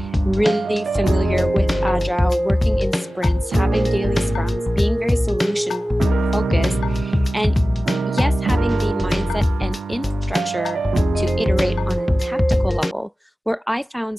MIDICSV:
0, 0, Header, 1, 6, 480
1, 0, Start_track
1, 0, Tempo, 618557
1, 826, Time_signature, 4, 2, 24, 8
1, 10020, End_track
2, 0, Start_track
2, 0, Title_t, "Vibraphone"
2, 0, Program_c, 0, 11
2, 973, Note_on_c, 0, 75, 83
2, 1056, Note_off_c, 0, 75, 0
2, 1062, Note_on_c, 0, 72, 86
2, 1753, Note_off_c, 0, 72, 0
2, 1784, Note_on_c, 0, 72, 89
2, 2151, Note_off_c, 0, 72, 0
2, 2169, Note_on_c, 0, 70, 81
2, 2254, Note_off_c, 0, 70, 0
2, 2889, Note_on_c, 0, 72, 74
2, 2974, Note_off_c, 0, 72, 0
2, 2992, Note_on_c, 0, 70, 84
2, 3678, Note_off_c, 0, 70, 0
2, 3707, Note_on_c, 0, 70, 83
2, 4072, Note_off_c, 0, 70, 0
2, 4106, Note_on_c, 0, 68, 82
2, 4640, Note_off_c, 0, 68, 0
2, 8653, Note_on_c, 0, 75, 83
2, 8736, Note_off_c, 0, 75, 0
2, 8743, Note_on_c, 0, 72, 85
2, 9434, Note_off_c, 0, 72, 0
2, 9464, Note_on_c, 0, 72, 86
2, 9831, Note_off_c, 0, 72, 0
2, 9850, Note_on_c, 0, 70, 83
2, 9934, Note_off_c, 0, 70, 0
2, 10020, End_track
3, 0, Start_track
3, 0, Title_t, "Grand piano"
3, 0, Program_c, 1, 0
3, 0, Control_c, 1, 64, 127
3, 0, Note_on_c, 1, 43, 80
3, 0, Note_on_c, 1, 55, 73
3, 0, Note_on_c, 1, 65, 67
3, 0, Note_on_c, 1, 70, 84
3, 342, Note_on_c, 1, 77, 75
3, 493, Note_off_c, 1, 77, 0
3, 505, Note_on_c, 1, 75, 68
3, 655, Note_off_c, 1, 75, 0
3, 666, Note_on_c, 1, 74, 75
3, 783, Note_off_c, 1, 43, 0
3, 789, Note_off_c, 1, 55, 0
3, 796, Note_off_c, 1, 65, 0
3, 805, Note_on_c, 1, 53, 75
3, 815, Note_off_c, 1, 74, 0
3, 816, Note_on_c, 1, 60, 65
3, 827, Note_off_c, 1, 70, 0
3, 829, Note_on_c, 1, 63, 61
3, 836, Control_c, 1, 64, 0
3, 842, Note_on_c, 1, 68, 75
3, 964, Control_c, 1, 64, 127
3, 2705, Note_off_c, 1, 53, 0
3, 2710, Note_off_c, 1, 60, 0
3, 2717, Note_off_c, 1, 63, 0
3, 2723, Note_off_c, 1, 68, 0
3, 2728, Note_on_c, 1, 46, 70
3, 2741, Note_on_c, 1, 58, 62
3, 2753, Note_on_c, 1, 62, 63
3, 2757, Control_c, 1, 64, 0
3, 2766, Note_on_c, 1, 68, 79
3, 2870, Control_c, 1, 64, 127
3, 4626, Note_off_c, 1, 46, 0
3, 4632, Note_off_c, 1, 58, 0
3, 4639, Note_off_c, 1, 62, 0
3, 4645, Note_off_c, 1, 68, 0
3, 4655, Note_on_c, 1, 48, 86
3, 4668, Note_on_c, 1, 55, 81
3, 4676, Control_c, 1, 64, 0
3, 4681, Note_on_c, 1, 63, 74
3, 4694, Note_on_c, 1, 69, 71
3, 4743, Note_off_c, 1, 69, 0
3, 4743, Note_on_c, 1, 70, 93
3, 4813, Control_c, 1, 64, 127
3, 6072, Note_off_c, 1, 48, 0
3, 6079, Note_off_c, 1, 55, 0
3, 6085, Note_off_c, 1, 63, 0
3, 6095, Note_on_c, 1, 48, 62
3, 6101, Note_off_c, 1, 70, 0
3, 6101, Note_on_c, 1, 55, 58
3, 6108, Note_on_c, 1, 63, 56
3, 6113, Note_on_c, 1, 70, 72
3, 6562, Note_on_c, 1, 43, 84
3, 6563, Note_off_c, 1, 55, 0
3, 6575, Note_on_c, 1, 55, 74
3, 6581, Note_off_c, 1, 48, 0
3, 6586, Note_on_c, 1, 65, 73
3, 6587, Note_off_c, 1, 63, 0
3, 6590, Note_off_c, 1, 70, 0
3, 6597, Control_c, 1, 64, 0
3, 6599, Note_on_c, 1, 69, 76
3, 6650, Note_on_c, 1, 70, 88
3, 6656, Note_off_c, 1, 69, 0
3, 6742, Control_c, 1, 64, 127
3, 8018, Note_on_c, 1, 77, 77
3, 8171, Note_off_c, 1, 77, 0
3, 8184, Note_on_c, 1, 75, 74
3, 8334, Note_off_c, 1, 75, 0
3, 8345, Note_on_c, 1, 74, 74
3, 8463, Note_off_c, 1, 43, 0
3, 8469, Note_off_c, 1, 55, 0
3, 8475, Note_off_c, 1, 65, 0
3, 8482, Note_on_c, 1, 53, 75
3, 8494, Note_on_c, 1, 60, 66
3, 8495, Note_off_c, 1, 74, 0
3, 8507, Note_off_c, 1, 70, 0
3, 8507, Note_on_c, 1, 63, 61
3, 8518, Control_c, 1, 64, 0
3, 8520, Note_on_c, 1, 68, 76
3, 8639, Control_c, 1, 64, 127
3, 10020, Note_off_c, 1, 53, 0
3, 10020, Note_off_c, 1, 60, 0
3, 10020, Note_off_c, 1, 63, 0
3, 10020, Note_off_c, 1, 68, 0
3, 10020, End_track
4, 0, Start_track
4, 0, Title_t, "Fingered electric bass"
4, 0, Program_c, 2, 33
4, 109, Note_on_c, 2, 31, 92
4, 297, Note_off_c, 2, 31, 0
4, 737, Note_on_c, 2, 31, 93
4, 808, Note_off_c, 2, 31, 0
4, 829, Note_on_c, 2, 29, 102
4, 1134, Note_off_c, 2, 29, 0
4, 1214, Note_on_c, 2, 31, 89
4, 1592, Note_off_c, 2, 31, 0
4, 1697, Note_on_c, 2, 32, 89
4, 1768, Note_off_c, 2, 32, 0
4, 2030, Note_on_c, 2, 31, 93
4, 2217, Note_off_c, 2, 31, 0
4, 2517, Note_on_c, 2, 32, 94
4, 2630, Note_off_c, 2, 32, 0
4, 2750, Note_on_c, 2, 34, 113
4, 3054, Note_off_c, 2, 34, 0
4, 3136, Note_on_c, 2, 32, 92
4, 3514, Note_off_c, 2, 32, 0
4, 3617, Note_on_c, 2, 34, 91
4, 3688, Note_off_c, 2, 34, 0
4, 3949, Note_on_c, 2, 34, 98
4, 4136, Note_off_c, 2, 34, 0
4, 4578, Note_on_c, 2, 34, 98
4, 4669, Note_off_c, 2, 34, 0
4, 4669, Note_on_c, 2, 36, 106
4, 4974, Note_off_c, 2, 36, 0
4, 5055, Note_on_c, 2, 34, 87
4, 5433, Note_off_c, 2, 34, 0
4, 5535, Note_on_c, 2, 36, 86
4, 5607, Note_off_c, 2, 36, 0
4, 5868, Note_on_c, 2, 34, 91
4, 6056, Note_off_c, 2, 34, 0
4, 6356, Note_on_c, 2, 36, 88
4, 6470, Note_off_c, 2, 36, 0
4, 6588, Note_on_c, 2, 31, 109
4, 6894, Note_off_c, 2, 31, 0
4, 6975, Note_on_c, 2, 29, 91
4, 7353, Note_off_c, 2, 29, 0
4, 7457, Note_on_c, 2, 31, 88
4, 7528, Note_off_c, 2, 31, 0
4, 7788, Note_on_c, 2, 31, 93
4, 7976, Note_off_c, 2, 31, 0
4, 8417, Note_on_c, 2, 31, 97
4, 8488, Note_off_c, 2, 31, 0
4, 8509, Note_on_c, 2, 29, 101
4, 8814, Note_off_c, 2, 29, 0
4, 8894, Note_on_c, 2, 31, 91
4, 9272, Note_off_c, 2, 31, 0
4, 9376, Note_on_c, 2, 32, 88
4, 9447, Note_off_c, 2, 32, 0
4, 9710, Note_on_c, 2, 31, 97
4, 9897, Note_off_c, 2, 31, 0
4, 10020, End_track
5, 0, Start_track
5, 0, Title_t, "Muted fingered electric bass strokes"
5, 18, Note_on_c, 9, 29, 46
5, 95, Note_off_c, 9, 29, 0
5, 1939, Note_on_c, 9, 29, 49
5, 2017, Note_off_c, 9, 29, 0
5, 3857, Note_on_c, 9, 29, 51
5, 3935, Note_off_c, 9, 29, 0
5, 5778, Note_on_c, 9, 29, 50
5, 5856, Note_off_c, 9, 29, 0
5, 7697, Note_on_c, 9, 29, 49
5, 7774, Note_off_c, 9, 29, 0
5, 9619, Note_on_c, 9, 29, 48
5, 9697, Note_off_c, 9, 29, 0
5, 10020, End_track
6, 0, Start_track
6, 0, Title_t, "Drums"
6, 107, Note_on_c, 9, 36, 88
6, 111, Note_on_c, 9, 42, 76
6, 185, Note_off_c, 9, 36, 0
6, 188, Note_off_c, 9, 42, 0
6, 260, Note_on_c, 9, 42, 50
6, 337, Note_off_c, 9, 42, 0
6, 354, Note_on_c, 9, 40, 101
6, 355, Note_on_c, 9, 42, 94
6, 356, Note_on_c, 9, 38, 123
6, 432, Note_off_c, 9, 40, 0
6, 433, Note_off_c, 9, 38, 0
6, 433, Note_off_c, 9, 42, 0
6, 592, Note_on_c, 9, 42, 82
6, 670, Note_off_c, 9, 42, 0
6, 827, Note_on_c, 9, 82, 78
6, 828, Note_on_c, 9, 36, 110
6, 834, Note_on_c, 9, 42, 95
6, 905, Note_off_c, 9, 82, 0
6, 906, Note_off_c, 9, 36, 0
6, 912, Note_off_c, 9, 42, 0
6, 1067, Note_on_c, 9, 82, 47
6, 1071, Note_on_c, 9, 42, 86
6, 1145, Note_off_c, 9, 82, 0
6, 1148, Note_off_c, 9, 42, 0
6, 1214, Note_on_c, 9, 36, 98
6, 1291, Note_off_c, 9, 36, 0
6, 1304, Note_on_c, 9, 82, 75
6, 1312, Note_on_c, 9, 42, 106
6, 1314, Note_on_c, 9, 40, 96
6, 1316, Note_on_c, 9, 38, 116
6, 1381, Note_off_c, 9, 82, 0
6, 1390, Note_off_c, 9, 42, 0
6, 1392, Note_off_c, 9, 40, 0
6, 1393, Note_off_c, 9, 38, 0
6, 1457, Note_on_c, 9, 76, 67
6, 1534, Note_off_c, 9, 76, 0
6, 1550, Note_on_c, 9, 82, 50
6, 1561, Note_on_c, 9, 42, 72
6, 1628, Note_off_c, 9, 82, 0
6, 1638, Note_off_c, 9, 42, 0
6, 1696, Note_on_c, 9, 36, 99
6, 1774, Note_off_c, 9, 36, 0
6, 1790, Note_on_c, 9, 82, 71
6, 1801, Note_on_c, 9, 42, 99
6, 1868, Note_off_c, 9, 82, 0
6, 1878, Note_off_c, 9, 42, 0
6, 1939, Note_on_c, 9, 36, 98
6, 2016, Note_off_c, 9, 36, 0
6, 2029, Note_on_c, 9, 36, 88
6, 2029, Note_on_c, 9, 82, 55
6, 2034, Note_on_c, 9, 42, 79
6, 2106, Note_off_c, 9, 36, 0
6, 2106, Note_off_c, 9, 82, 0
6, 2111, Note_off_c, 9, 42, 0
6, 2181, Note_on_c, 9, 42, 51
6, 2259, Note_off_c, 9, 42, 0
6, 2265, Note_on_c, 9, 82, 70
6, 2276, Note_on_c, 9, 40, 107
6, 2277, Note_on_c, 9, 38, 127
6, 2277, Note_on_c, 9, 42, 99
6, 2343, Note_off_c, 9, 82, 0
6, 2353, Note_off_c, 9, 40, 0
6, 2355, Note_off_c, 9, 38, 0
6, 2355, Note_off_c, 9, 42, 0
6, 2505, Note_on_c, 9, 76, 71
6, 2505, Note_on_c, 9, 82, 48
6, 2513, Note_on_c, 9, 42, 86
6, 2516, Note_on_c, 9, 36, 98
6, 2583, Note_off_c, 9, 76, 0
6, 2583, Note_off_c, 9, 82, 0
6, 2590, Note_off_c, 9, 42, 0
6, 2594, Note_off_c, 9, 36, 0
6, 2747, Note_on_c, 9, 82, 79
6, 2748, Note_on_c, 9, 36, 108
6, 2754, Note_on_c, 9, 42, 97
6, 2825, Note_off_c, 9, 82, 0
6, 2826, Note_off_c, 9, 36, 0
6, 2832, Note_off_c, 9, 42, 0
6, 2906, Note_on_c, 9, 38, 38
6, 2983, Note_off_c, 9, 38, 0
6, 2986, Note_on_c, 9, 82, 47
6, 2991, Note_on_c, 9, 42, 86
6, 3064, Note_off_c, 9, 82, 0
6, 3068, Note_off_c, 9, 42, 0
6, 3225, Note_on_c, 9, 82, 72
6, 3231, Note_on_c, 9, 42, 106
6, 3233, Note_on_c, 9, 40, 96
6, 3235, Note_on_c, 9, 38, 116
6, 3302, Note_off_c, 9, 82, 0
6, 3309, Note_off_c, 9, 42, 0
6, 3311, Note_off_c, 9, 40, 0
6, 3312, Note_off_c, 9, 38, 0
6, 3378, Note_on_c, 9, 76, 71
6, 3455, Note_off_c, 9, 76, 0
6, 3470, Note_on_c, 9, 82, 51
6, 3481, Note_on_c, 9, 42, 75
6, 3548, Note_off_c, 9, 82, 0
6, 3559, Note_off_c, 9, 42, 0
6, 3710, Note_on_c, 9, 36, 100
6, 3710, Note_on_c, 9, 82, 74
6, 3718, Note_on_c, 9, 42, 101
6, 3788, Note_off_c, 9, 36, 0
6, 3788, Note_off_c, 9, 82, 0
6, 3796, Note_off_c, 9, 42, 0
6, 3946, Note_on_c, 9, 82, 56
6, 3948, Note_on_c, 9, 36, 88
6, 3952, Note_on_c, 9, 42, 78
6, 4024, Note_off_c, 9, 82, 0
6, 4025, Note_off_c, 9, 36, 0
6, 4029, Note_off_c, 9, 42, 0
6, 4101, Note_on_c, 9, 42, 49
6, 4178, Note_off_c, 9, 42, 0
6, 4186, Note_on_c, 9, 82, 71
6, 4193, Note_on_c, 9, 40, 106
6, 4194, Note_on_c, 9, 38, 126
6, 4194, Note_on_c, 9, 42, 96
6, 4264, Note_off_c, 9, 82, 0
6, 4271, Note_off_c, 9, 40, 0
6, 4272, Note_off_c, 9, 38, 0
6, 4272, Note_off_c, 9, 42, 0
6, 4426, Note_on_c, 9, 76, 72
6, 4426, Note_on_c, 9, 82, 49
6, 4432, Note_on_c, 9, 42, 84
6, 4504, Note_off_c, 9, 76, 0
6, 4504, Note_off_c, 9, 82, 0
6, 4509, Note_off_c, 9, 42, 0
6, 4668, Note_on_c, 9, 36, 110
6, 4668, Note_on_c, 9, 82, 78
6, 4674, Note_on_c, 9, 42, 92
6, 4745, Note_off_c, 9, 36, 0
6, 4746, Note_off_c, 9, 82, 0
6, 4752, Note_off_c, 9, 42, 0
6, 4908, Note_on_c, 9, 82, 47
6, 4910, Note_on_c, 9, 42, 84
6, 4986, Note_off_c, 9, 82, 0
6, 4988, Note_off_c, 9, 42, 0
6, 5053, Note_on_c, 9, 36, 103
6, 5130, Note_off_c, 9, 36, 0
6, 5144, Note_on_c, 9, 82, 73
6, 5150, Note_on_c, 9, 42, 106
6, 5152, Note_on_c, 9, 40, 94
6, 5153, Note_on_c, 9, 38, 120
6, 5221, Note_off_c, 9, 82, 0
6, 5228, Note_off_c, 9, 42, 0
6, 5230, Note_off_c, 9, 40, 0
6, 5231, Note_off_c, 9, 38, 0
6, 5297, Note_on_c, 9, 76, 67
6, 5374, Note_off_c, 9, 76, 0
6, 5391, Note_on_c, 9, 82, 51
6, 5398, Note_on_c, 9, 42, 73
6, 5468, Note_off_c, 9, 82, 0
6, 5476, Note_off_c, 9, 42, 0
6, 5534, Note_on_c, 9, 36, 99
6, 5612, Note_off_c, 9, 36, 0
6, 5630, Note_on_c, 9, 82, 74
6, 5636, Note_on_c, 9, 42, 101
6, 5708, Note_off_c, 9, 82, 0
6, 5713, Note_off_c, 9, 42, 0
6, 5777, Note_on_c, 9, 36, 97
6, 5854, Note_off_c, 9, 36, 0
6, 5867, Note_on_c, 9, 36, 93
6, 5867, Note_on_c, 9, 82, 54
6, 5870, Note_on_c, 9, 42, 80
6, 5944, Note_off_c, 9, 82, 0
6, 5945, Note_off_c, 9, 36, 0
6, 5948, Note_off_c, 9, 42, 0
6, 6020, Note_on_c, 9, 42, 51
6, 6097, Note_off_c, 9, 42, 0
6, 6107, Note_on_c, 9, 82, 70
6, 6113, Note_on_c, 9, 40, 108
6, 6114, Note_on_c, 9, 38, 127
6, 6114, Note_on_c, 9, 42, 100
6, 6185, Note_off_c, 9, 82, 0
6, 6191, Note_off_c, 9, 40, 0
6, 6192, Note_off_c, 9, 38, 0
6, 6192, Note_off_c, 9, 42, 0
6, 6346, Note_on_c, 9, 76, 72
6, 6346, Note_on_c, 9, 82, 49
6, 6350, Note_on_c, 9, 42, 82
6, 6355, Note_on_c, 9, 36, 96
6, 6424, Note_off_c, 9, 76, 0
6, 6424, Note_off_c, 9, 82, 0
6, 6427, Note_off_c, 9, 42, 0
6, 6432, Note_off_c, 9, 36, 0
6, 6587, Note_on_c, 9, 36, 104
6, 6588, Note_on_c, 9, 82, 81
6, 6593, Note_on_c, 9, 42, 96
6, 6665, Note_off_c, 9, 36, 0
6, 6665, Note_off_c, 9, 82, 0
6, 6670, Note_off_c, 9, 42, 0
6, 6744, Note_on_c, 9, 38, 37
6, 6822, Note_off_c, 9, 38, 0
6, 6826, Note_on_c, 9, 82, 49
6, 6830, Note_on_c, 9, 42, 87
6, 6904, Note_off_c, 9, 82, 0
6, 6907, Note_off_c, 9, 42, 0
6, 6982, Note_on_c, 9, 42, 59
6, 7059, Note_off_c, 9, 42, 0
6, 7063, Note_on_c, 9, 82, 74
6, 7072, Note_on_c, 9, 42, 111
6, 7074, Note_on_c, 9, 40, 92
6, 7076, Note_on_c, 9, 38, 116
6, 7141, Note_off_c, 9, 82, 0
6, 7150, Note_off_c, 9, 42, 0
6, 7152, Note_off_c, 9, 40, 0
6, 7153, Note_off_c, 9, 38, 0
6, 7216, Note_on_c, 9, 76, 69
6, 7293, Note_off_c, 9, 76, 0
6, 7305, Note_on_c, 9, 36, 97
6, 7307, Note_on_c, 9, 82, 51
6, 7319, Note_on_c, 9, 42, 70
6, 7383, Note_off_c, 9, 36, 0
6, 7385, Note_off_c, 9, 82, 0
6, 7397, Note_off_c, 9, 42, 0
6, 7550, Note_on_c, 9, 82, 74
6, 7558, Note_on_c, 9, 42, 103
6, 7627, Note_off_c, 9, 82, 0
6, 7635, Note_off_c, 9, 42, 0
6, 7788, Note_on_c, 9, 82, 54
6, 7792, Note_on_c, 9, 42, 75
6, 7865, Note_off_c, 9, 82, 0
6, 7869, Note_off_c, 9, 42, 0
6, 7939, Note_on_c, 9, 42, 51
6, 8017, Note_off_c, 9, 42, 0
6, 8026, Note_on_c, 9, 82, 74
6, 8034, Note_on_c, 9, 40, 106
6, 8035, Note_on_c, 9, 38, 121
6, 8035, Note_on_c, 9, 42, 94
6, 8104, Note_off_c, 9, 82, 0
6, 8112, Note_off_c, 9, 40, 0
6, 8113, Note_off_c, 9, 38, 0
6, 8113, Note_off_c, 9, 42, 0
6, 8266, Note_on_c, 9, 76, 69
6, 8266, Note_on_c, 9, 82, 49
6, 8273, Note_on_c, 9, 42, 84
6, 8344, Note_off_c, 9, 76, 0
6, 8344, Note_off_c, 9, 82, 0
6, 8351, Note_off_c, 9, 42, 0
6, 8507, Note_on_c, 9, 82, 77
6, 8508, Note_on_c, 9, 36, 111
6, 8514, Note_on_c, 9, 42, 98
6, 8585, Note_off_c, 9, 36, 0
6, 8585, Note_off_c, 9, 82, 0
6, 8591, Note_off_c, 9, 42, 0
6, 8746, Note_on_c, 9, 82, 48
6, 8750, Note_on_c, 9, 42, 84
6, 8824, Note_off_c, 9, 82, 0
6, 8828, Note_off_c, 9, 42, 0
6, 8893, Note_on_c, 9, 36, 100
6, 8971, Note_off_c, 9, 36, 0
6, 8984, Note_on_c, 9, 82, 76
6, 8992, Note_on_c, 9, 42, 108
6, 8994, Note_on_c, 9, 40, 97
6, 8995, Note_on_c, 9, 38, 120
6, 9061, Note_off_c, 9, 82, 0
6, 9070, Note_off_c, 9, 42, 0
6, 9072, Note_off_c, 9, 40, 0
6, 9073, Note_off_c, 9, 38, 0
6, 9137, Note_on_c, 9, 76, 69
6, 9215, Note_off_c, 9, 76, 0
6, 9230, Note_on_c, 9, 82, 51
6, 9240, Note_on_c, 9, 42, 74
6, 9307, Note_off_c, 9, 82, 0
6, 9318, Note_off_c, 9, 42, 0
6, 9375, Note_on_c, 9, 36, 101
6, 9453, Note_off_c, 9, 36, 0
6, 9471, Note_on_c, 9, 82, 74
6, 9480, Note_on_c, 9, 42, 100
6, 9548, Note_off_c, 9, 82, 0
6, 9558, Note_off_c, 9, 42, 0
6, 9618, Note_on_c, 9, 36, 99
6, 9695, Note_off_c, 9, 36, 0
6, 9708, Note_on_c, 9, 36, 93
6, 9709, Note_on_c, 9, 82, 54
6, 9713, Note_on_c, 9, 42, 79
6, 9786, Note_off_c, 9, 36, 0
6, 9786, Note_off_c, 9, 82, 0
6, 9791, Note_off_c, 9, 42, 0
6, 9861, Note_on_c, 9, 42, 51
6, 9939, Note_off_c, 9, 42, 0
6, 9947, Note_on_c, 9, 82, 74
6, 9954, Note_on_c, 9, 40, 107
6, 9956, Note_on_c, 9, 38, 127
6, 9956, Note_on_c, 9, 42, 97
6, 10020, Note_off_c, 9, 38, 0
6, 10020, Note_off_c, 9, 40, 0
6, 10020, Note_off_c, 9, 42, 0
6, 10020, Note_off_c, 9, 82, 0
6, 10020, End_track
0, 0, End_of_file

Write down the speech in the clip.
really familiar with agile, working in sprints, having daily scrums, being very solution focused, and yes, having the mindset and infrastructure to iterate on a tactical level, where I found